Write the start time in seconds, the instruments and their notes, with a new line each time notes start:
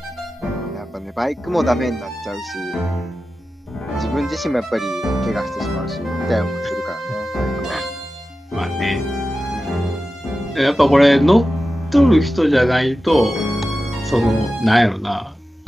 0.02 violin section G5, bandoneon G5
0.17 bandoneon F5, violin section F5
0.41 double bass G1, upright piano G1 G2 F3 A#3 D4 G4, bandoneon A#3 F4 G4
1.30 double bass C#2
1.37 upright piano C2
1.44 upright piano C#2
1.52 upright piano D2
1.57 double bass D#2, upright piano D#2 D#3 A#3 D4 G4, bandoneon D4 D#4 G4
1.62 bandoneon D#5, violin section D#5
1.90 bandoneon G5, violin section G5
2.04 violin section A5, bandoneon A5
2.32 bandoneon A#5, violin section A#5
2.47 violin section G5, bandoneon G5
2.73 upright piano F2 F3 C4 E4 A4, double bass F2, bandoneon E4 F4 A4
3.61 double bass C2
3.67 upright piano B1
3.74 upright piano C2
3.81 upright piano C#2
3.88 upright piano D2 D3 F3 D4 E4 A4, double bass D2, bandoneon D4 E4 F4, violin section A4
3.94 bandoneon A4
4.19 violin section C5, bandoneon C5
4.34 violin section D5, bandoneon D5
4.62 violin section E5, bandoneon E5
4.76 violin section D5, bandoneon D5
5.03 upright piano C2 C3 F3 A3 C4 A4, double bass C2, bandoneon C4 F4 A4
5.32 violin section C5, bandoneon C5
5.59 upright piano C2 C3 E3 G3 C4 G4, double bass C2, bandoneon C4 E4 G4, violin section E5
5.64 bandoneon E5
5.89 double bass D#2, violin section D5, bandoneon D5
5.96 upright piano D2
6.02 upright piano D#2, violin section C5, bandoneon C5
6.11 upright piano E2
6.18 double bass F2, upright piano F2 F3 A3 C4 G4, bandoneon A3 F4 G4
7.34 upright piano C2 C3 F3 A3 C4 G4, double bass C2, bandoneon A3 F4 G4
7.64 violin section F5
8.51 double bass F2, upright piano F2 F3 G#3 C4 G4, bandoneon G#3 F4 G4, violin section G5
8.78 upright piano C2 C3 F3 G#3 C4, double bass C2, bandoneon G#3 F4 G4
8.82 upright piano G4
9.34 violin section G#5
9.63 upright piano F2 F3 G#3 C4, bandoneon G#3 F4, violin section F5
9.67 double bass F2, upright piano G4, bandoneon G4
10.24 upright piano C2 C3 F3 G#3 C4 G4, double bass C2, bandoneon G#3 F4 G4
10.49 violin section E5
10.81 double bass E2, upright piano E2 E3 G3 C4 G4, bandoneon C4 E4 G4
11.07 upright piano E2 E3 G3 C4 G4, double bass E2, bandoneon C4 E4 G4
11.94 double bass E2, upright piano E2 E3 G3 C4 G4, bandoneon C4 E4 G4
12.50 upright piano E2 E3 G3 C4 G4, double bass E2, bandoneon C4 E4 G4
13.07 upright piano C#2 C#3 F3 G#3 C#4 G#4, double bass C#2, bandoneon C#4 F4 G#4, violin section C#6
13.34 upright piano G#1 G#2 F3 G#3 C#4, double bass G#1, bandoneon C#4 F4 G#4
13.38 upright piano G#4
13.93 violin section A#5
14.20 upright piano C#2 C#3 F3 G#3 C#4 G#4, double bass C#2, bandoneon C#4 F4 G#4, violin section G#5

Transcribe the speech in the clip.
やっぱね、バイクもダメになっちゃうし、自分自身もやっぱり怪我してしまうし、痛い思いするからね、 バイクは。うん。まあね。うん。やっぱこれ乗っとる人じゃないと、その、なんやろな、